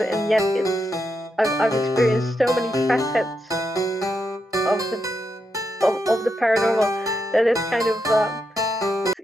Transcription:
Already playing: F#3 B4
0.12 E3
0.38 G3 E5
0.65 F#3
0.92 E3
1.45 D3 D5
1.71 C3
1.96 B2
2.47 E3 C5
2.74 C3
2.98 D3
3.51 E3 B4
3.76 F#3
4.02 G3
4.53 F#3 D5
4.79 C5
5.04 B4
5.55 A4
5.81 G4
6.06 F#4
6.56 G3 B4
6.81 G4
7.06 A4
7.56 E3 B4
7.80 C5
8.05 D3 D5
8.57 A3 A4
8.81 G3
9.06 F#3 B4

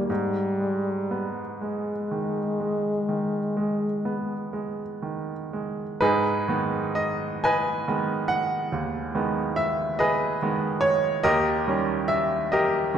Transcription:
Already playing: D#2 D#3 G3 A#3
0.08 G#2 G3
0.60 G#3
1.11 B3
1.60 G#3
2.11 D#3
2.60 G#3
3.09 D#3
3.57 G#3
4.05 B3
4.53 G#3
5.02 D#3
5.53 G#3
6.01 G#2 D#4 G#4 B4
6.48 D#3 G#3 B3
6.95 D#5
7.44 B4 D#5 G#5
7.88 D#3 G#3 B3
8.28 F#5
8.72 D#2
9.15 D#3 G#3 B3
9.56 E5
9.99 G#4 B4 D#5
10.42 D#3 G#3 B3
10.81 C#5
11.23 D#2 G4 A#4 D#5
11.67 D#3 G3 C#4
12.08 E5
12.52 G4 A#4 D#5
12.94 D#3

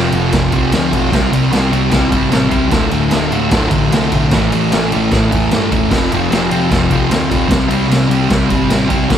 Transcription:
Already playing: F1 F2 C3 F3
0.12 F1 F2 C3 F3, ride
0.32 F1 F2 C3 F3, kick, snare, ride
0.52 C2 F2 C3 F3, kick, ride
0.72 D2 F2 C3 F3, snare, ride
0.92 B1 F2 C3 F3, kick, ride
1.11 C2 C3 G3 C4, kick, snare, ride
1.32 C2 C3 G3 C4, ride
1.52 C2 C3 G3 C4, snare, ride
1.71 C2 C3 G3 C4, ride
1.91 C2 C3 G3 C4, kick, snare, ride
2.10 G1 C3 G3 C4, kick, ride
2.30 A1 C3 G3 C4, snare, ride
2.50 C#2 C3 G3 C4, kick, ride
2.69 D1 D2 A2 D3, kick, snare, ride
2.90 D1 D2 A2 D3, ride
3.11 D1 D2 A2 D3, snare, ride
3.31 D1 D2 A2 D3, ride
3.50 D1 D2 A2 D3, kick, snare, ride
3.70 A1 D2 A2 D3, kick, ride
3.91 C2 D2 A2 D3, snare, ride
4.12 B1 D2 A2 D3, kick, ride
4.31 A1 A2 E3 A3, kick, snare, ride
4.52 A1 A2 E3 A3, ride
4.72 A1 A2 E3 A3, snare, ride
4.91 A1 A2 E3 A3, ride
5.11 A1 A2 E3 A3, kick, snare, ride
5.30 E2 A2 E3 A3, kick, ride
5.51 G2 A2 E3 A3, snare, ride
5.71 E1 A2 E3 A3, kick, ride
5.90 F1 F2 C3 F3, kick, snare, crash
6.12 F1 F2 C3 F3, ride
6.30 F1 F2 C3 F3, snare, ride
6.50 F1 F2 C3 F3, ride
6.70 F1 F2 C3 F3, kick, snare, ride
6.90 C2 F2 C3 F3, kick, ride
7.09 D2 F2 C3 F3, snare, ride
7.30 D1 F2 C3 F3, kick, ride
7.48 C2 C3 G3 C4, kick, snare, ride
7.68 C2 C3 G3 C4, ride
7.88 C2 C3 G3 C4, ride
7.92 snare
8.08 C2 C3 G3 C4, ride
8.29 C2 C3 G3 C4, kick, snare, ride
8.49 G1 C3 G3 C4, kick, ride
8.70 A1 C3 G3 C4, snare, ride
8.88 C2 C3 G3 C4, kick, ride
9.09 D1 D2 A2 D3, kick, snare, ride

